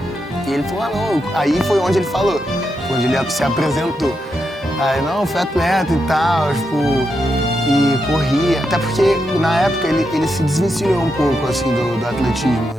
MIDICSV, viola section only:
0, 0, Header, 1, 2, 480
1, 0, Start_track
1, 0, Tempo, 617920
1, 722, Time_signature, 4, 2, 24, 8
1, 6483, Tempo, 625652
1, 9839, End_track
2, 0, Start_track
2, 0, Title_t, "Viola section"
2, 0, Program_c, 0, 48
2, 0, Note_on_c, 0, 65, 68
2, 120, Note_off_c, 0, 65, 0
2, 121, Note_on_c, 0, 62, 66
2, 242, Note_off_c, 0, 62, 0
2, 242, Note_on_c, 0, 65, 68
2, 354, Note_off_c, 0, 65, 0
2, 360, Note_on_c, 0, 62, 62
2, 480, Note_on_c, 0, 65, 63
2, 481, Note_off_c, 0, 62, 0
2, 600, Note_on_c, 0, 62, 62
2, 601, Note_off_c, 0, 65, 0
2, 720, Note_on_c, 0, 59, 71
2, 721, Note_off_c, 0, 62, 0
2, 832, Note_off_c, 0, 59, 0
2, 838, Note_on_c, 0, 62, 64
2, 959, Note_on_c, 0, 59, 70
2, 960, Note_off_c, 0, 62, 0
2, 1077, Note_on_c, 0, 62, 64
2, 1080, Note_off_c, 0, 59, 0
2, 1198, Note_on_c, 0, 59, 68
2, 1199, Note_off_c, 0, 62, 0
2, 1311, Note_off_c, 0, 59, 0
2, 1319, Note_on_c, 0, 62, 71
2, 1440, Note_off_c, 0, 62, 0
2, 1441, Note_on_c, 0, 59, 65
2, 1562, Note_off_c, 0, 59, 0
2, 1562, Note_on_c, 0, 62, 61
2, 1682, Note_off_c, 0, 62, 0
2, 1686, Note_on_c, 0, 65, 77
2, 1796, Note_off_c, 0, 65, 0
2, 1803, Note_on_c, 0, 67, 70
2, 1920, Note_on_c, 0, 65, 77
2, 1923, Note_off_c, 0, 67, 0
2, 2042, Note_off_c, 0, 65, 0
2, 2043, Note_on_c, 0, 67, 68
2, 2161, Note_on_c, 0, 65, 67
2, 2163, Note_off_c, 0, 67, 0
2, 2274, Note_off_c, 0, 65, 0
2, 2284, Note_on_c, 0, 67, 64
2, 2403, Note_off_c, 0, 67, 0
2, 2409, Note_on_c, 0, 65, 65
2, 2526, Note_off_c, 0, 65, 0
2, 2526, Note_on_c, 0, 67, 69
2, 2644, Note_off_c, 0, 67, 0
2, 2644, Note_on_c, 0, 63, 78
2, 2756, Note_off_c, 0, 63, 0
2, 2766, Note_on_c, 0, 67, 69
2, 2885, Note_off_c, 0, 67, 0
2, 2885, Note_on_c, 0, 63, 69
2, 3004, Note_off_c, 0, 63, 0
2, 3008, Note_on_c, 0, 67, 65
2, 3123, Note_on_c, 0, 63, 69
2, 3126, Note_off_c, 0, 67, 0
2, 3235, Note_off_c, 0, 63, 0
2, 3247, Note_on_c, 0, 67, 68
2, 3365, Note_off_c, 0, 67, 0
2, 3365, Note_on_c, 0, 63, 65
2, 3482, Note_on_c, 0, 67, 65
2, 3483, Note_off_c, 0, 63, 0
2, 3602, Note_off_c, 0, 67, 0
2, 3604, Note_on_c, 0, 63, 79
2, 3715, Note_off_c, 0, 63, 0
2, 3726, Note_on_c, 0, 67, 71
2, 3844, Note_off_c, 0, 67, 0
2, 3848, Note_on_c, 0, 63, 74
2, 3966, Note_off_c, 0, 63, 0
2, 3966, Note_on_c, 0, 67, 67
2, 4084, Note_off_c, 0, 67, 0
2, 4084, Note_on_c, 0, 63, 73
2, 4194, Note_off_c, 0, 63, 0
2, 4203, Note_on_c, 0, 67, 69
2, 4321, Note_on_c, 0, 63, 67
2, 4322, Note_off_c, 0, 67, 0
2, 4440, Note_on_c, 0, 67, 62
2, 4441, Note_off_c, 0, 63, 0
2, 4549, Note_off_c, 0, 67, 0
2, 4558, Note_on_c, 0, 67, 78
2, 5493, Note_off_c, 0, 67, 0
2, 5518, Note_on_c, 0, 69, 84
2, 6000, Note_on_c, 0, 67, 72
2, 6001, Note_off_c, 0, 69, 0
2, 6484, Note_off_c, 0, 67, 0
2, 6484, Note_on_c, 0, 66, 85
2, 7422, Note_off_c, 0, 66, 0
2, 7439, Note_on_c, 0, 66, 86
2, 7911, Note_off_c, 0, 66, 0
2, 7920, Note_on_c, 0, 66, 76
2, 8392, Note_off_c, 0, 66, 0
2, 8399, Note_on_c, 0, 67, 80
2, 9361, Note_off_c, 0, 67, 0
2, 9364, Note_on_c, 0, 63, 79
2, 9837, Note_off_c, 0, 63, 0
2, 9839, End_track
0, 0, End_of_file